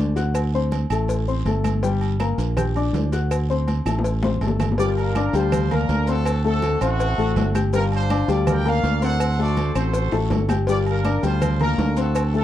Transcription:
Already playing: fingered electric bass D2, upright piano D6
0.16 upright piano F#4 F#5 F#6, cowbell, low agogo, short guiro, maracas
0.35 cowbell, high conga, low agogo, long guiro, claves, maracas
0.54 upright piano C4 C5 C6, high conga, maracas
0.72 cowbell, high conga, low agogo, short guiro, maracas
0.90 fingered electric bass A1, upright piano A3 A4 A5, low agogo, short guiro, claves, maracas
1.08 cowbell, high conga, long guiro, maracas
1.28 upright piano C4 C5 C6, high conga, maracas
1.45 fingered electric bass G1, upright piano A3 A4 A5, cowbell, high conga, low agogo, short guiro, maracas
1.64 cowbell, high conga, low agogo, short guiro, claves, maracas
1.83 upright piano G3 G4 G5, cowbell, long guiro, maracas
2.01 high conga, low agogo, maracas
2.20 upright piano A#3 A#4 A#5, cowbell, high conga, low agogo, short guiro, claves, maracas
2.38 fingered electric bass A#1, cowbell, short guiro, maracas
2.57 upright piano G4 G5 G6, cowbell, high conga, low conga, low agogo, long guiro, claves, maracas
2.76 upright piano D4 D5 D6, high conga, low agogo, maracas
2.93 fingered electric bass D2, cowbell, high conga, low timbale, short guiro, maracas
3.12 upright piano F#4 F#5 F#6, cowbell, high conga, low agogo, short guiro, maracas
3.31 cowbell, high conga, low agogo, long guiro, claves, maracas
3.50 upright piano C4 C5 C6, high conga, maracas
3.68 cowbell, high conga, low agogo, short guiro, maracas
3.85 fingered electric bass A1, upright piano A3 A4 A5, high bongo, low agogo, short guiro, claves, maracas
3.99 high bongo
4.04 cowbell, high conga, long guiro, maracas
4.23 upright piano C4 C5 C6, low bongo, high conga, maracas
4.36 high conga
4.41 fingered electric bass G1, upright piano A3 A4 A5, cowbell, low agogo, short guiro, maracas
4.47 low bongo, low conga
4.60 cowbell, low bongo, low conga, low agogo, short guiro, claves, maracas
4.72 low bongo
4.78 upright piano G3 G4 G5, horn section F4 A#4 D5, cowbell, high conga, long guiro, maracas
4.98 horn section D4 F4 A#4, high conga, low agogo, maracas
5.15 upright piano D4 D5 D6, cowbell, high conga, low agogo, short guiro, claves, maracas
5.33 fingered electric bass D2, upright piano G3 G4 G5, horn section F4 C5, cowbell, short guiro, maracas
5.52 cowbell, high conga, low conga, low agogo, long guiro, claves, maracas
5.71 upright piano A#3 A#4 A#5, horn section D4 F4 A#4, high conga, low conga, low agogo, maracas
5.89 fingered electric bass D2, cowbell, high conga, short guiro, maracas
6.07 upright piano C4 C5 C6, horn section C4 F#4 A4, cowbell, high conga, low agogo, short guiro, maracas
6.25 cowbell, high conga, low agogo, long guiro, claves, maracas
6.44 upright piano A3 A4 A5, horn section C4 F#4 A4, high conga, maracas
6.62 cowbell, high conga, low agogo, short guiro, maracas
6.81 fingered electric bass A1, horn section A3 C4 F#4, upright piano C4 C5 C6, low agogo, short guiro, claves, maracas
6.99 cowbell, high conga, long guiro, maracas
7.18 fingered electric bass A1, upright piano A3 A4 A5, high conga, maracas
7.36 fingered electric bass G1, cowbell, high conga, low timbale, low agogo, short guiro, maracas
7.54 upright piano G4 G5 G6, cowbell, high conga, low agogo, short guiro, claves, maracas
7.73 upright piano G3 G4 G5, horn section D4 F4 A#4, cowbell, long guiro, maracas
7.92 horn section F4 C5, high conga, low agogo, maracas
8.10 upright piano D4 D5 D6, cowbell, high conga, low agogo, short guiro, claves, maracas
8.28 fingered electric bass D2, upright piano G3 G4 G5, horn section D5, cowbell, short guiro, maracas
8.47 horn section A#4 D5 G5, cowbell, high conga, low conga, low agogo, long guiro, claves, maracas
8.65 upright piano A#3 A#4 A#5, horn section A#4 D5 F5, high conga, low agogo, maracas
8.83 fingered electric bass D2, cowbell, high conga, short guiro, maracas
9.02 upright piano C4 C5 C6, horn section A4 C5 F#5, cowbell, high conga, low agogo, short guiro, maracas
9.20 cowbell, high conga, low agogo, long guiro, claves, maracas
9.39 upright piano A3 A4 A5, horn section F#4 A4 D5, high conga, maracas
9.57 cowbell, high conga, low agogo, short guiro, maracas
9.75 fingered electric bass A1, upright piano C4 C5 C6, horn section F#4 A4 C5, high conga, low agogo, short guiro, claves, maracas
9.94 cowbell, high conga, long guiro, maracas
10.12 fingered electric bass A1, upright piano A3 A4 A5, high bongo, high conga, maracas
10.30 fingered electric bass G1, cowbell, high bongo, high conga, low timbale, low agogo, short guiro, maracas
10.49 upright piano G4 G5 G6, cowbell, low bongo, high conga, low agogo, short guiro, claves, maracas
10.67 upright piano G3 G4 G5, horn section F4 A#4 D5, cowbell, high conga, long guiro, maracas
10.86 horn section D4 F4 A#4, high conga, low agogo, maracas
11.04 upright piano D4 D5 D6, cowbell, high conga, low agogo, short guiro, claves, maracas
11.22 fingered electric bass D2, upright piano G3 G4 G5, horn section F4 C5, cowbell, high conga, short guiro, maracas
11.42 cowbell, high conga, low conga, low agogo, long guiro, claves, maracas
11.60 upright piano A#3 A#4 A#5, horn section D4 F4 A#4, high conga, low conga, low agogo, maracas
11.78 fingered electric bass D2, cowbell, high conga, low timbale, short guiro, maracas
11.96 upright piano C4 C5 C6, horn section C4 F#4 A4, cowbell, high conga, low agogo, short guiro, maracas
12.15 cowbell, low agogo, long guiro, claves, maracas
12.34 upright piano A3 A4 A5, horn section C4 F#4 A4, high conga, maracas

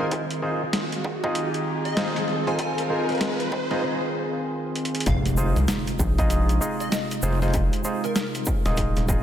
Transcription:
Already playing: analog synth pad D#3 C4 F4 G#4, riser
0.00 clav D#4 F4 G#4 C5
0.11 kick, closed hi-hat
0.30 closed hi-hat
0.42 clav D#4 F4 G#4 C5
0.73 snare, closed hi-hat
0.92 closed hi-hat
1.04 kick
1.24 clav D#4 F4 G#4 D#5, kick
1.35 closed hi-hat
1.54 closed hi-hat
1.85 digital synth lead D#5, closed hi-hat
1.97 clav D#4 F4 G#4 C5, snare, closed hi-hat
2.16 closed hi-hat
2.28 snare
2.47 clav D#4 F4 G#4 C5, digital synth lead G#5, closed hi-hat
2.59 digital synth lead G#5, kick, closed hi-hat
2.78 closed hi-hat
2.90 clav D#4 F4 G#4 C5
3.09 closed hi-hat
3.12 closed hi-hat
3.15 closed hi-hat
3.18 snare, closed hi-hat
3.21 closed hi-hat
3.40 closed hi-hat
3.52 kick
3.71 clav D#4 F4 G#4 D#5, snare
4.75 closed hi-hat
4.85 closed hi-hat
4.95 closed hi-hat
5.00 closed hi-hat
5.06 analog synth bass F1, analog synth pad C3 G#3 D#4 F4, digital synth lead F5, kick, closed hi-hat, impact, shaker
5.26 closed hi-hat, shaker
5.37 clav D#4 F4 G#4 C5, shaker
5.56 analog synth bass C2, closed hi-hat, shaker
5.68 snare, closed hi-hat, shaker
5.87 closed hi-hat, shaker
5.99 analog synth bass A#1, kick, shaker
6.18 clav D#4 F4 G#4 D#5, kick, closed hi-hat, shaker
6.30 closed hi-hat, shaker
6.49 closed hi-hat, shaker
6.61 clav D#4 F4 G#4 D#5, shaker
6.80 digital synth lead D#5, closed hi-hat, shaker
6.92 snare, closed hi-hat, shaker
7.11 closed hi-hat, shaker
7.23 analog synth bass F1, clav D#4 F4 G#4 C5, snare, shaker
7.33 snare
7.42 clav D#4 F4 G#4 C5, snare, closed hi-hat, shaker
7.48 snare
7.54 kick, closed hi-hat, shaker
7.73 closed hi-hat, shaker
7.84 clav D#4 F4 G#4 C5, shaker
8.04 digital synth lead A#4, closed hi-hat, shaker
8.15 digital synth lead A#4, snare, closed hi-hat, shaker
8.35 closed hi-hat, shaker
8.46 kick, shaker
8.65 analog synth bass D#1, clav D#4 F4 G#4 D#5, snare, closed hi-hat, shaker
8.77 kick, closed hi-hat, shaker
8.96 analog synth bass D#1, snare, closed hi-hat, shaker
9.08 clav D#4 F4 G#4 D#5, kick, shaker

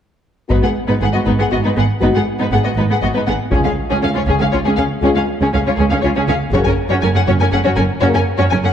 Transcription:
0.48 double bass section G#1, cello section G#2, french horn section B3 F#4, viola section B3, violin section D#4 B4, taiko
0.63 cello section G#2, viola section B3, violin section G#4 F#5
0.88 cello section G#2, viola section B3, violin section D#4 B4
1.01 double bass section G#1, cello section G#2, viola section B3, violin section G#4 F#5
1.12 cello section G#2, viola section B3, violin section F#4 D#5
1.25 double bass section G#1, cello section G#2, viola section B3, violin section D#4 B4, taiko
1.39 cello section G#2, viola section B3, violin section G#4 F#5
1.51 double bass section G#1, cello section G#2, viola section B3, violin section F#4 D#5
1.63 cello section G#2, viola section B3, violin section D#4 B4
1.77 double bass section G#1, cello section G#2, viola section B3, violin section G#4 F#5
2.01 double bass section G#1, cello section G#2, french horn section B3 F#4, viola section B3, violin section D#4 B4
2.15 cello section G#2, viola section B3, violin section G#4 F#5
2.40 cello section G#2, viola section B3, violin section D#4 B4
2.51 double bass section G#1, cello section G#2, viola section B3, violin section G#4 F#5
2.63 cello section G#2, viola section B3, violin section F#4 D#5
2.76 double bass section G#1, cello section G#2, viola section B3, violin section D#4 B4
2.90 cello section G#2, viola section B3, violin section G#4 F#5
3.01 double bass section G#1, cello section G#2, viola section B3, violin section F#4 D#5
3.14 cello section G#2, viola section B3, violin section D#4 B4
3.26 double bass section G#1, cello section G#2, viola section B3, violin section G#4 F#5
3.51 double bass section C#2, cello section C#2, french horn section G#3 F4, viola section C#4, violin section C#4 G#4, taiko
3.64 cello section C#2, viola section C#4, violin section G#4 F5
3.90 cello section C#2, violin section C#4 G#4, viola section C#4
4.02 double bass section C#2, cello section C#2, viola section C#4, violin section G#4 F5
4.15 cello section C#2, viola section C#4, violin section F4 C#5
4.27 double bass section C#2, cello section C#2, viola section C#4, violin section C#4 G#4, taiko
4.40 cello section C#2, viola section C#4, violin section G#4 F5
4.51 double bass section C#2, cello section C#2, viola section C#4, violin section F4 C#5
4.64 cello section C#2, violin section C#4 G#4, viola section C#4
4.77 double bass section C#2, cello section C#2, viola section C#4, violin section G#4 F5
5.01 double bass section C#2, cello section C#2, french horn section G#3 F4, violin section C#4 G#4, viola section C#4
5.15 cello section C#2, viola section C#4, violin section G#4 F5
5.41 cello section C#2, viola section C#4, violin section C#4 G#4
5.53 cello section C#2, double bass section C#2, viola section C#4, violin section G#4 F5
5.66 cello section C#2, viola section C#4, violin section F4 C#5
5.76 double bass section C#2, cello section C#2, viola section C#4, violin section C#4 G#4
5.90 cello section C#2, viola section C#4, violin section G#4 F5
6.01 cello section C#2, double bass section C#2, viola section C#4, violin section F4 C#5
6.16 cello section C#2, violin section C#4 G#4, viola section C#4
6.28 double bass section C#2, cello section C#2, viola section C#4, violin section G#4 F5
6.52 double bass section F#1, cello section F#2, french horn section A#3 G#4, viola section C#4, violin section F#4 C#5, taiko
6.64 cello section F#2, viola section C#4, violin section A#4 G#5
6.89 cello section F#2, viola section C#4, violin section F#4 C#5
7.01 double bass section F#1, cello section F#2, viola section C#4, violin section A#4 G#5
7.15 cello section F#2, viola section C#4, violin section G#4 F#5
7.27 double bass section F#1, cello section F#2, viola section C#4, violin section F#4 C#5
7.40 cello section F#2, viola section C#4, violin section A#4 G#5
7.52 double bass section F#1, cello section F#2, viola section C#4, violin section G#4 F#5
7.64 cello section F#2, viola section C#4, violin section F#4 C#5
7.75 double bass section F#1, cello section F#2, viola section C#4, violin section A#4 G#5
8.00 double bass section F#1, cello section F#2, french horn section A#3, viola section C#4, violin section F#4 C#5
8.04 french horn section G#4
8.14 cello section F#2, viola section C#4, violin section A#4 G#5
8.38 cello section F#2, viola section C#4, violin section F#4 C#5
8.49 double bass section F#1, cello section F#2, violin section A#4 G#5
8.53 viola section C#4
8.63 cello section F#2, viola section C#4, violin section G#4 F#5

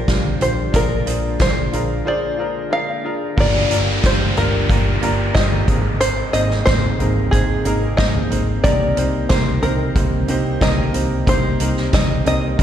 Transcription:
Already playing: grand piano A#2 D4 F4 G4 A#4 C5, analog synth pad D3 G3 A#3 F4, five-string banjo A#4
0.07 picked electric bass A#1, grand piano D4 F4 G4 C5, kick, snare, closed hi-hat
0.25 floor tom
0.40 picked electric bass A#1, grand piano D4 F4 G4 C5, five-string banjo C5, closed hi-hat
0.73 picked electric bass A#1, grand piano A#2 D4 F4 G#4 A#4, analog synth pad G#3, five-string banjo A#4, kick, closed hi-hat
1.05 picked electric bass A#1, grand piano D4 F4 G#4 C5, closed hi-hat
1.39 picked electric bass A#1, grand piano D4 F4 G#4 C5, five-string banjo C5, kick, snare, closed hi-hat
1.72 picked electric bass A#1, grand piano D4 F4 G#4 A#4, closed hi-hat
2.05 grand piano D4 F4 G#4 C5, five-string banjo D5
2.38 grand piano D4 F4 G#4 A#4
2.70 grand piano D4 F4 G#4 A#4, five-string banjo F5
3.03 grand piano D4 F4 G#4 A#4
3.37 picked electric bass G1, grand piano G2 A#3 D4 F4 G4 A#4, analog synth pad D3 G3 A#3 F4, five-string banjo D5, kick, crash, downlifter
3.69 picked electric bass G1, grand piano A#3 D4 F4 G4 A#4, closed hi-hat
4.02 picked electric bass G1, grand piano A#3 D4 F4 G4 C5, five-string banjo C5, kick, snare, closed hi-hat
4.35 picked electric bass G1, grand piano A#3 D4 F4 G4 A#4, five-string banjo A#4, closed hi-hat, floor tom
4.69 picked electric bass G1, grand piano A#3 D4 F4 G4 A#4, kick, closed hi-hat
5.01 picked electric bass G1, grand piano A#3 D4 F4 G4 A#4, closed hi-hat
5.34 picked electric bass G1, grand piano D3 A#3 F4 G4 C5, five-string banjo D#5, kick, snare, closed hi-hat
5.52 floor tom
5.68 picked electric bass G#1, grand piano G#2 A#3 C4 D#4 G#4 A#4, analog synth pad C3 G#3 A#3 D#4, kick, closed hi-hat
6.00 five-string banjo C5, closed hi-hat
6.33 picked electric bass G#1, grand piano A#3 C4 D#4 G#4 C5, five-string banjo D#5, closed hi-hat
6.50 snare
6.66 picked electric bass G#1, grand piano A#3 C4 D#4 G#4 C5, five-string banjo C5, kick, snare, closed hi-hat
6.99 picked electric bass G#1, grand piano A#3 C4 D#4 G#4 A#4, closed hi-hat, floor tom
7.31 picked electric bass G#1, grand piano A#3 C4 D#4 G#4 C5, five-string banjo G#4, kick, closed hi-hat
7.65 picked electric bass G#1, grand piano A#3 C4 D#4 G#4 A#4, closed hi-hat
7.97 picked electric bass G#1, grand piano A#3 C4 D#4 G#4 C5, five-string banjo D#5, kick, snare, closed hi-hat
8.15 floor tom
8.30 picked electric bass G#1, grand piano A#3 C4 D#4 G#4 C5, closed hi-hat
8.64 picked electric bass C2, grand piano C3 A#3 C4 D#4 G4 A#4, analog synth pad G3, five-string banjo D5, kick, closed hi-hat
8.96 picked electric bass C2, grand piano A#3 C4 D#4 G4 C5, closed hi-hat
9.29 picked electric bass C2, grand piano A#3 C4 D#4 G4 A#4, five-string banjo C5, kick, snare, closed hi-hat
9.62 picked electric bass C2, grand piano A#3 C4 D#4 G4 C5, five-string banjo A#4, closed hi-hat, floor tom
9.95 picked electric bass C2, grand piano A#3 C4 D#4 G4 C5, kick, closed hi-hat
10.28 picked electric bass C2, grand piano A#3 C4 D#4 G4 C5, closed hi-hat
10.61 picked electric bass C2, grand piano A#3 C4 D#4 G4 A#4, five-string banjo D#5, kick, snare, closed hi-hat
10.78 floor tom
10.93 picked electric bass C2, grand piano A#3 C4 D#4 G4 C5, closed hi-hat
11.26 picked electric bass C2, grand piano C3 A#3 C4 D#4 G4 C5, analog synth pad C4, five-string banjo C5, kick, closed hi-hat
11.60 picked electric bass C2, grand piano A#3 C4 D#4 G4 A#4, closed hi-hat
11.77 snare
11.92 picked electric bass C2, grand piano A#3 C4 D#4 G4 C5, five-string banjo D#5, kick, snare, closed hi-hat
12.25 picked electric bass C2, grand piano A#3 C4 D#4 G4 A#4, five-string banjo D#5, closed hi-hat
12.57 picked electric bass C2, grand piano A#3 C4 D#4 G4

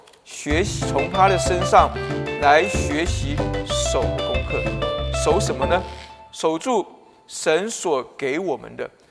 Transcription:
0.50 upright bass A1, bombo low, bombo rim, high timbale, long guiro
0.66 high conga
0.82 upright piano C4 E4 A4, bombo rim, high conga, high timbale, short guiro
0.97 clean electric guitar C5, bombo rim, high timbale, short guiro
1.14 upright bass C2, clean electric guitar D5, bombo rim, high timbale, long guiro
1.28 clean electric guitar E5
1.45 upright bass C2, upright piano C4 E4 C5, bombo low, bombo rim, high conga, high timbale, short guiro
1.61 clean electric guitar D5, bombo rim, high timbale, short guiro
1.78 upright bass D2, clean electric guitar D5, bombo low, bombo rim, high timbale, long guiro
1.94 clean electric guitar G4, high conga
2.09 upright piano D4 F4 A4, bombo rim, high conga, high timbale, short guiro
2.26 clean electric guitar A4, bombo rim, high timbale, short guiro
2.41 upright bass F2, bombo rim, high timbale, long guiro
2.60 clean electric guitar C5
2.73 upright bass F2, upright piano D4 F4 A4, bombo low, bombo rim, high conga, high timbale, low timbale, short guiro
2.90 bombo rim, high timbale, short guiro
3.06 upright bass G1, bombo low, bombo rim, high timbale, long guiro
3.22 high conga
3.38 upright piano D4 G4 B4, bombo rim, high conga, high timbale, short guiro
3.54 clean electric guitar B4, bombo rim, high timbale, short guiro
3.70 upright bass B1, clean electric guitar D5, bombo rim, high timbale, long guiro
3.86 clean electric guitar E5
4.02 upright bass B1, upright piano D4 G4 B4, bombo low, bombo rim, high conga, high timbale, short guiro
4.18 clean electric guitar D5, bombo rim, high timbale, short guiro
4.34 upright bass A1, clean electric guitar C5, bombo low, bombo rim, high timbale, long guiro
4.50 clean electric guitar C5, high conga
4.65 upright piano E4 A4 C5, bombo rim, high conga, high timbale, short guiro
4.82 clean electric guitar D5, bombo rim, high timbale, short guiro
4.98 upright bass C2, bombo rim, long guiro
5.14 clean electric guitar E5
5.30 upright bass C2, upright piano E4 A4 C5, bombo low, bombo rim, high conga, short guiro
5.46 bombo rim, low timbale, short guiro
5.62 upright bass A1, upright piano E4 A4 C5, clean electric guitar A5, bombo low, low conga, low timbale, long guiro

